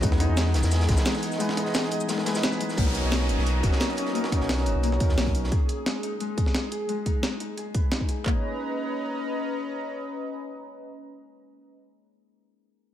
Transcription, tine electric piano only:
0.01 0.25 G#3 loud
0.01 0.26 B3 medium
0.01 0.27 D#4 medium
0.01 0.27 E4 medium
0.01 0.28 B4 loud
0.26 0.84 G#3 medium
0.26 0.86 B3 medium
0.26 0.87 D#4 medium
0.30 0.88 E3 medium
0.30 0.88 D#5 medium
0.86 1.37 G#3 medium
0.86 1.38 B3 medium
0.86 1.38 D#4 medium
0.90 1.39 E3 medium
0.90 1.40 B4 medium
1.38 1.62 G#3 medium
1.38 1.63 B3 medium
1.38 1.64 D#4 medium
1.38 1.65 E4 medium
1.38 1.65 B4 loud
1.63 2.21 G#3 medium
1.63 2.23 B3 medium
1.63 2.24 D#4 medium
1.68 2.25 E3 medium
1.68 2.26 D#5 medium
2.23 2.74 G#3 medium
2.23 2.75 B3 medium
2.23 2.75 D#4 medium
2.28 2.76 E4 medium
2.28 2.77 B4 medium
2.76 2.99 F#3 medium
2.76 3.01 B3 medium
2.76 3.01 C#4 medium
2.76 3.02 D#4 medium
2.76 3.02 A#4 loud
3.00 3.59 F#3 medium
3.00 3.61 C#4 medium
3.05 3.62 D#4 medium
3.05 3.63 C#5 medium
3.60 4.11 F#3 medium
3.60 4.13 C#4 medium
3.65 4.14 D#4 medium
3.65 4.14 A#4 medium
4.13 4.36 F#3 medium
4.13 4.38 B3 medium
4.13 4.39 C#4 medium
4.13 4.39 D#4 medium
4.13 4.39 A#4 medium
4.38 4.96 F#3 medium
4.38 4.98 C#4 medium
4.43 4.99 D#4 medium
4.43 5.00 C#5 medium
4.97 5.48 F#3 medium
4.97 5.50 C#4 medium
5.02 5.51 D#4 medium
5.02 5.52 A#4 medium

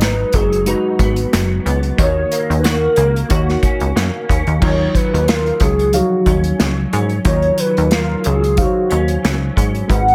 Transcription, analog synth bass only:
0.00 0.25 G#1 medium
0.34 0.75 F#1 loud
0.99 1.26 G#1 medium
1.34 1.60 F#1 medium
1.66 1.92 C#2 medium
1.99 2.25 D#2 loud
2.50 2.88 D#2 medium
2.97 3.24 C#2 medium
3.31 3.57 D#2 medium
3.63 3.70 C#2 soft
3.81 3.93 C#2 medium
3.96 4.11 F#2 medium
4.29 4.44 D#2 medium
4.47 4.59 D#2 medium
4.62 4.88 D#2 loud
5.14 5.52 D#2 medium
5.61 6.02 C#2 medium
6.26 6.53 D#2 medium
6.60 6.86 C#2 medium
6.93 7.19 G#2 medium
7.25 7.52 D#2 loud
7.78 8.16 D#2 medium
8.26 8.66 C#2 medium
8.92 9.18 D#2 medium
9.25 9.50 C#2 medium
9.57 9.83 G#2 medium
9.90 10.15 G#1 loud

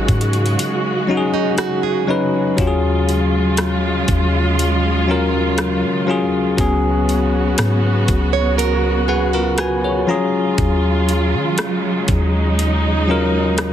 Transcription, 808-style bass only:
0.09 0.57 G#2 loud
2.59 4.05 D#2 loud
4.09 5.86 D#2 loud
5.84 6.23 D#3 medium
6.21 6.57 D#2 medium
6.59 7.55 C#2 loud
7.59 8.07 G#2 loud
8.09 10.05 C#2 loud
10.59 11.35 D#2 loud
11.34 11.57 D#3 medium
12.09 13.73 D#2 loud

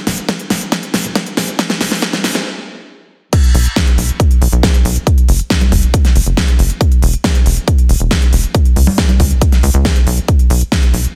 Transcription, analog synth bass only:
0.07 0.20 E1 loud
0.50 0.63 E1 medium
0.94 1.00 E1 medium
1.04 1.18 E1 medium
1.37 1.50 E1 medium
1.81 1.94 C#2 loud
2.24 2.37 C#2 medium
3.55 3.68 B1 loud
3.98 4.11 B1 medium
4.42 4.48 B1 medium
4.52 4.66 B1 medium
4.85 4.98 B1 loud
5.29 5.42 F#1 medium
5.72 5.85 F#1 medium
6.16 6.22 F#1 medium
6.26 6.39 F#1 medium
6.59 6.72 F#1 loud
7.02 7.16 E1 loud
7.46 7.59 E1 medium
7.89 7.96 E1 medium
8.00 8.13 E1 medium
8.33 8.46 E1 loud
8.76 8.89 C#2 loud
9.20 9.33 C#2 medium
9.63 9.70 C#2 loud
9.74 9.87 C#2 loud
10.07 10.20 B1 medium
10.50 10.63 B1 loud
10.94 11.07 B1 medium

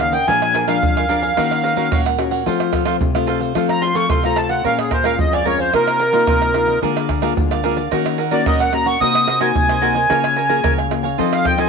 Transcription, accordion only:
0.00 0.13 F5 medium
0.13 0.26 G5 medium
0.27 0.65 G#5 loud
0.68 2.01 F5 medium
3.69 3.82 A#5 medium
3.81 3.95 C6 loud
3.95 4.09 C#6 medium
4.10 4.23 C6 medium
4.25 4.37 A#5 medium
4.37 4.50 A5 medium
4.50 4.64 F#5 medium
4.65 4.78 F5 medium
4.79 4.92 G#4 medium
4.92 5.05 C5 medium
5.05 5.19 F5 medium
5.20 5.33 D#5 medium
5.34 5.46 D5 medium
5.46 5.60 C#5 medium
5.60 5.73 C5 medium
5.75 6.79 A#4 loud
8.32 8.46 D5 medium
8.47 8.60 D#5 medium
8.61 8.74 F#5 medium
8.74 8.87 A#5 medium
8.87 9.00 C#6 medium
9.01 9.39 D#6 loud
9.41 10.74 G#5 medium
11.33 11.46 F5 medium
11.46 11.59 G5 loud
11.60 11.69 G#5 medium

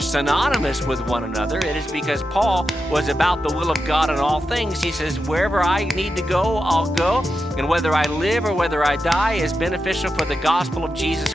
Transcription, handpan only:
0.01 0.15 E4 loud
0.27 0.41 G4 loud
0.55 0.68 A4 loud
0.81 1.07 C5 medium
1.08 1.34 C4 medium
1.35 1.49 E4 loud
1.62 1.75 G4 loud
1.89 2.02 A4 loud
2.15 2.41 C5 medium
2.42 2.67 C4 medium
2.69 2.82 E4 loud
2.96 3.09 G4 medium
3.23 3.36 A4 loud
3.49 3.75 C5 medium
3.76 4.02 C4 medium
4.02 4.16 E4 medium
4.29 4.43 F4 loud
4.56 4.70 A4 medium
4.83 5.09 C5 medium
5.10 5.35 C4 medium
5.36 5.50 D4 loud
5.63 5.77 F4 loud
5.90 6.04 A4 medium
6.17 6.43 C5 medium
6.44 6.70 C4 medium
6.71 6.84 D4 loud
6.98 7.11 F4 loud
7.25 7.38 A4 loud
7.52 7.77 C5 medium
7.78 8.04 C4 medium
8.05 8.18 D4 loud
8.32 8.45 F4 medium
8.58 8.72 A4 loud
8.85 9.11 C5 medium
9.12 9.38 C4 medium
9.39 9.52 E4 medium
9.66 9.79 G4 loud
9.92 10.06 A4 loud
10.19 10.45 C5 medium
10.46 10.72 C4 medium
10.73 10.87 E4 loud
11.00 11.13 G4 loud
11.27 11.33 A4 loud

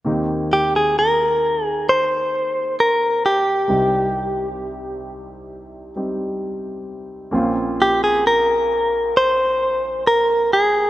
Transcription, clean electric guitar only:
0.53 0.75 G4 soft
0.76 0.98 G#4 medium
0.99 1.65 A#4 medium
1.65 1.89 G#4 medium
1.89 2.75 C5 medium
2.80 3.25 A#4 medium
3.26 5.93 G4 medium
7.82 8.03 G4 medium
8.04 8.26 G#4 medium
8.27 9.17 A#4 medium
9.17 10.07 C5 medium
10.07 10.53 A#4 medium
10.53 10.89 G#4 medium

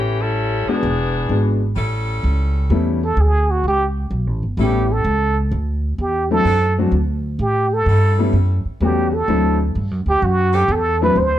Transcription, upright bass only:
0.00 0.64 A1 medium
0.67 muted upright bass stroke soft
0.83 1.27 E1 medium
1.29 1.73 G#1 medium
1.76 2.22 A1 medium
2.23 2.69 C#2 medium
2.70 3.16 E2 medium
3.17 3.63 D2 medium
3.64 4.10 C#2 medium
4.11 4.27 B1 medium
4.27 4.42 A1 medium
4.43 4.57 G1 medium
4.57 5.03 A1 medium
5.04 5.51 C#2 medium
5.51 5.98 D2 medium
5.98 6.44 E2 medium
6.45 6.91 F#2 medium
6.92 7.38 D2 medium
7.39 7.85 A2 medium
7.86 8.32 G2 medium
8.33 8.63 F#2 medium
8.65 muted upright bass stroke soft
8.80 9.27 E2 medium
9.28 9.74 D2 medium
9.75 9.91 G2 medium
9.91 10.05 F#2 medium
10.06 10.21 D2 medium
10.22 10.68 F#2 medium
10.68 11.14 E2 medium
11.16 11.39 D2 medium

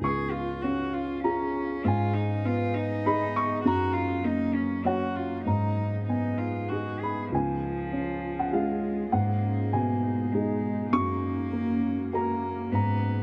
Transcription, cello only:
0.03 0.32 G#4 medium
0.31 0.64 F4 medium
0.62 0.95 F#4 medium
0.93 1.23 F4 soft
1.24 1.87 C#4 medium
1.85 2.15 F4 medium
2.14 2.47 D#4 medium
2.46 2.76 F4 medium
2.74 3.63 D#4 medium
3.64 3.95 F#4 medium
3.93 4.26 F4 medium
4.25 4.55 D#4 medium
4.54 4.87 C#4 soft
4.86 5.17 F#4 medium
5.16 5.44 F4 soft
5.44 6.00 D#4 soft
6.06 6.39 D#4 soft
6.38 6.70 F4 soft
6.68 7.01 F#4 soft
7.00 7.31 G#4 soft
7.31 8.54 F3 medium
8.53 9.13 G#3 soft
9.13 10.34 A#3 medium
10.32 10.90 G#3 medium
10.91 12.08 A#3 medium
12.11 12.73 A#3 medium
12.72 13.22 B3 soft

